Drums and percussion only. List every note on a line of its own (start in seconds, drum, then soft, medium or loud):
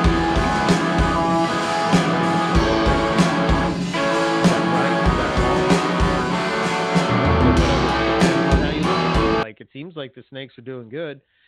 0.04 kick loud
0.04 open hi-hat medium
0.36 kick medium
0.36 open hi-hat medium
0.53 snare soft
0.67 snare loud
0.67 open hi-hat medium
0.98 kick loud
0.98 open hi-hat medium
1.30 open hi-hat medium
1.61 open hi-hat medium
1.91 snare loud
1.91 open hi-hat medium
2.23 open hi-hat medium
2.55 kick loud
2.55 crash loud
2.85 kick medium
2.85 open hi-hat medium
3.17 snare loud
3.17 open hi-hat medium
3.49 kick loud
3.49 open hi-hat medium
3.80 open hi-hat medium
4.12 open hi-hat medium
4.43 snare loud
4.43 open hi-hat medium
4.74 open hi-hat medium
5.06 kick loud
5.06 open hi-hat medium
5.37 kick medium
5.37 open hi-hat medium
5.55 snare soft
5.69 snare loud
5.69 open hi-hat medium
6.00 kick loud
6.00 open hi-hat medium
6.32 open hi-hat medium
6.63 snare soft
6.63 open hi-hat medium
6.95 snare medium
7.09 high tom medium
7.25 mid tom loud
7.41 floor tom loud
7.57 kick loud
7.57 crash loud
7.57 crash medium
7.88 crash medium
8.20 snare loud
8.20 crash medium
8.52 kick loud
8.52 crash medium
8.83 crash medium
9.14 kick medium
9.14 crash medium